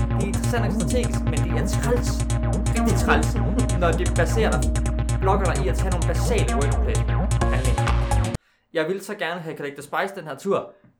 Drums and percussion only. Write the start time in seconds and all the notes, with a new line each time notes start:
0.21 closed hi-hat
0.34 closed hi-hat
0.44 closed hi-hat
0.80 closed hi-hat
0.90 closed hi-hat
1.03 closed hi-hat
1.14 closed hi-hat
1.37 closed hi-hat
1.73 closed hi-hat
1.83 closed hi-hat
2.07 closed hi-hat
2.20 closed hi-hat
2.30 closed hi-hat
2.53 closed hi-hat
2.66 closed hi-hat
2.76 closed hi-hat
2.90 closed hi-hat
3.00 closed hi-hat
3.23 closed hi-hat
3.59 closed hi-hat
3.69 closed hi-hat
3.93 closed hi-hat
4.06 closed hi-hat
4.16 closed hi-hat
4.52 closed hi-hat
4.62 closed hi-hat
4.76 closed hi-hat
4.86 closed hi-hat
5.09 closed hi-hat
5.45 closed hi-hat
5.55 closed hi-hat
5.79 closed hi-hat
5.92 closed hi-hat
6.02 closed hi-hat
6.25 closed hi-hat
6.38 closed hi-hat
6.48 closed hi-hat
6.61 closed hi-hat
6.72 closed hi-hat
6.95 closed hi-hat
7.31 closed hi-hat
7.41 kick, closed hi-hat, crash, ride, cowbell, cabasa
7.55 cabasa
7.65 open hi-hat, ride, cabasa
7.78 closed hi-hat, cowbell, cabasa
7.88 kick, snare, clap, closed hi-hat, ride, cabasa
8.01 cabasa
8.11 open hi-hat, cowbell, cabasa
8.24 snare, closed hi-hat, cabasa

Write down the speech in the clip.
det er interessant nok strategisk, men det er træls, rigtig træls, når det baserer dig, blokker dig i at tage nogle basale worker placement handlinger. Jeg vil så gerne have Collector Spice den her tur.